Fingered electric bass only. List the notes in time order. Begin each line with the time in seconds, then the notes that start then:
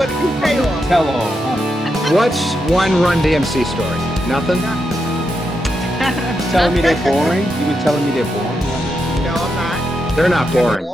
0.09 D2
0.45 D2
0.83 D2
1.18 A2
1.56 A2
1.95 D3
2.31 F#2
2.68 E1
3.05 E1
3.42 E1
3.80 E1
4.17 B1
4.53 B1
4.91 E2
5.26 A#1
5.66 B1
6.01 B1
6.38 B1
6.76 B1
7.13 F#2
7.50 F#2
7.88 B2
8.24 B2
8.62 E1
8.99 E1
9.36 E1
9.75 E1
10.10 B1
10.47 B1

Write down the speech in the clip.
for the big payoff. Tell all, huh? What's one Run DMC story? Nothing? None. You telling me they're boring? You were telling me they're boring, Run DMC? was No, I'm not. They're not boring.